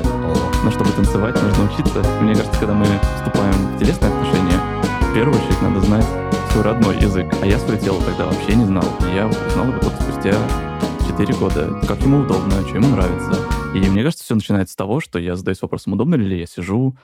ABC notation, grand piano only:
X:1
M:4/4
L:1/8
Q:"Swing" 1/4=120
K:F#
V:1 name="Grand piano"
[B,=D^DFBa]2 z3 [B,DFAc]2 z | [^B,DFG^B]2 z3 [B,DFGB]2 z | [B,CFGB]2 z2 [B,CEGB] [B,CEGA]2 z | [A,CF=A^Ae]2 z3 [A,CEFA]2 z |
[A,DFG] [A,DFG] z [A,DFG]2 z3 | [B,CDE] [B,CDG] z [B,CDG]2 z3 | [B,C=DF] [B,CDF] z [=D,B,Ce]2 z3 |]
V:2 name="Grand piano" clef=bass
B,,3 z4 z | G,,3 z4 z | C,3 z C,3 z | z8 |
z8 | C,3 z4 z | =D,3 z4 z |]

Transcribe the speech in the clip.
пальцах. О, Но чтобы танцевать, нужно учиться. И мне кажется, когда мы вступаем в телесные отношения, в первую очередь надо знать свой родной язык. А я свое тело тогда вообще не знал. И я узнал его только спустя 4 года. Как ему удобно, что ему нравится. И мне кажется, все начинается с того, что я задаюсь вопросом, удобно ли я сижу,